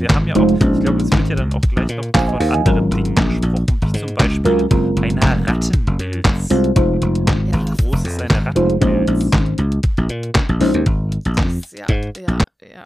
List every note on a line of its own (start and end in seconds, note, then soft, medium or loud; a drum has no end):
0.10 0.29 G#1 loud
0.10 kick loud
0.10 snare loud
0.10 clap medium
0.10 closed hi-hat medium
0.35 0.55 F1 loud
0.35 0.55 G#3 loud
0.35 0.55 D#4 medium
0.35 0.55 F4 medium
0.35 0.55 C5 loud
0.35 closed hi-hat loud
0.49 closed hi-hat soft
0.60 0.81 A#1 loud
0.60 1.38 G#3 medium
0.60 1.39 C#4 medium
0.60 1.39 D#4 medium
0.60 1.39 C5 medium
0.60 kick loud
0.60 closed hi-hat medium
0.86 1.06 A#1 loud
0.86 closed hi-hat medium
1.00 closed hi-hat medium
1.12 1.39 G#1 loud
1.12 kick loud
1.12 snare loud
1.12 clap medium
1.12 closed hi-hat medium
1.25 closed hi-hat soft
1.37 1.58 C#2 medium
1.37 closed hi-hat medium
1.51 closed hi-hat medium
1.63 kick loud
1.63 closed hi-hat medium
1.77 1.86 A#1 medium
1.77 closed hi-hat soft
1.89 2.09 A#2 medium
1.89 closed hi-hat medium
2.03 closed hi-hat medium
2.14 2.35 A#1 medium
2.14 2.28 C5 medium
2.14 2.27 F5 medium
2.14 2.26 G#5 medium
2.14 kick loud
2.14 snare loud
2.14 clap loud
2.14 closed hi-hat loud
2.28 2.40 D#5 medium
2.28 2.39 G#5 medium
2.28 closed hi-hat soft
2.40 2.60 D#2 loud
2.40 2.53 C5 medium
2.40 2.64 F5 medium
2.40 open hi-hat loud
2.53 2.78 D#5 medium
2.53 2.78 G#5 medium
2.53 closed hi-hat medium
2.65 2.86 G#1 loud
2.65 3.43 F#3 medium
2.65 3.43 C#4 medium
2.65 3.44 F4 medium
2.65 3.44 A#4 medium
2.65 kick loud
2.65 closed hi-hat medium
2.91 3.11 G#1 loud
2.91 closed hi-hat medium
3.05 closed hi-hat medium
3.17 3.37 A#1 medium
3.17 kick loud
3.17 snare loud
3.17 clap medium
3.17 closed hi-hat medium
3.43 3.63 A#1 medium
3.43 closed hi-hat medium
3.57 closed hi-hat medium
3.68 kick loud
3.68 closed hi-hat medium
3.82 3.95 G#1 medium
3.82 closed hi-hat soft
3.94 4.14 G#2 loud
3.94 closed hi-hat medium
4.08 closed hi-hat medium
4.20 4.40 C#2 medium
4.20 kick loud
4.20 snare loud
4.20 clap loud
4.20 closed hi-hat medium
4.45 4.65 C#2 medium
4.45 4.65 F#3 loud
4.45 4.65 C#4 medium
4.45 4.65 F4 medium
4.45 4.65 A#4 loud
4.45 closed hi-hat medium
4.59 closed hi-hat soft
4.70 4.91 F#1 loud
4.70 5.49 G#3 medium
4.70 5.49 C4 medium
4.70 5.49 F4 medium
4.70 5.49 A#4 medium
4.70 kick loud
4.70 closed hi-hat loud
4.96 5.17 F#1 loud
4.96 closed hi-hat medium
5.10 closed hi-hat medium
5.22 5.42 F1 loud
5.22 kick loud
5.22 snare loud
5.22 clap medium
5.22 closed hi-hat medium
5.48 5.68 A#1 medium
5.48 closed hi-hat medium
5.62 closed hi-hat medium
5.73 kick loud
5.73 closed hi-hat medium
5.87 5.96 F#1 loud
5.87 closed hi-hat soft
5.99 6.19 F#2 medium
5.99 closed hi-hat medium
6.13 closed hi-hat medium
6.25 6.45 F#1 loud
6.25 kick loud
6.25 snare loud
6.25 clap loud
6.25 closed hi-hat medium
6.50 6.71 C2 medium
6.50 6.70 G#3 medium
6.50 6.70 C4 medium
6.50 6.70 F4 medium
6.50 6.71 C5 loud
6.50 closed hi-hat loud
6.64 closed hi-hat medium
6.75 6.96 F1 loud
6.75 7.54 G#3 medium
6.75 7.54 D#4 medium
6.75 7.54 F4 medium
6.75 7.54 C5 medium
6.75 kick loud
6.75 closed hi-hat loud
7.02 7.28 F1 loud
7.02 closed hi-hat medium
7.15 closed hi-hat medium
7.27 7.48 G#1 medium
7.27 kick loud
7.27 snare loud
7.27 clap medium
7.27 closed hi-hat loud
7.53 7.73 G#1 medium
7.53 closed hi-hat medium
7.67 closed hi-hat medium
7.79 kick loud
7.79 closed hi-hat medium
7.93 8.02 F1 loud
7.93 closed hi-hat soft
8.04 8.24 F2 medium
8.04 closed hi-hat medium
8.19 closed hi-hat medium
8.30 8.50 G#1 loud
8.30 kick loud
8.30 snare loud
8.30 clap medium
8.30 closed hi-hat medium
8.55 8.76 F1 medium
8.55 8.75 G#3 medium
8.55 8.75 D#4 medium
8.55 8.76 F4 medium
8.55 8.76 C5 loud
8.55 closed hi-hat medium
8.70 closed hi-hat soft
8.81 9.01 A#1 loud
8.81 9.59 G#3 medium
8.81 9.59 C#4 medium
8.81 9.59 D#4 medium
8.81 9.59 C5 medium
8.81 kick loud
8.81 closed hi-hat medium
9.07 9.27 A#1 loud
9.07 closed hi-hat medium
9.21 closed hi-hat medium
9.32 9.53 G#1 loud
9.32 kick loud
9.32 snare loud
9.32 clap medium
9.32 closed hi-hat medium
9.46 closed hi-hat soft
9.58 9.78 C#2 medium
9.58 closed hi-hat medium
9.72 closed hi-hat medium
9.83 kick loud
9.83 closed hi-hat medium
9.97 10.07 A#1 medium
9.97 closed hi-hat soft
10.09 10.29 A#2 medium
10.09 closed hi-hat medium
10.23 closed hi-hat medium
10.35 kick loud
10.35 snare loud
10.35 clap medium
10.35 closed hi-hat medium
10.49 10.58 A#1 medium
10.49 closed hi-hat soft
10.60 10.71 A#1 loud
10.60 10.80 G#3 medium
10.60 10.81 C#4 medium
10.60 10.81 D#4 medium
10.60 10.81 C5 loud
10.60 open hi-hat loud
10.74 10.84 D#2 medium
10.74 closed hi-hat medium
10.86 11.17 G#1 loud
10.86 kick loud
10.86 closed hi-hat medium
11.12 closed hi-hat medium
11.25 11.39 A#1 medium
11.25 closed hi-hat medium
11.37 11.58 F2 medium
11.37 kick loud
11.37 snare medium
11.37 clap medium
11.37 closed hi-hat medium
11.63 closed hi-hat medium
11.77 closed hi-hat medium
11.88 12.09 G#2 loud
11.88 kick medium
11.88 closed hi-hat medium
12.03 closed hi-hat soft
12.15 closed hi-hat medium
12.28 12.40 A#1 medium
12.28 closed hi-hat medium
12.40 12.44 C#2 medium
12.40 kick loud
12.40 snare loud
12.40 clap medium
12.40 closed hi-hat medium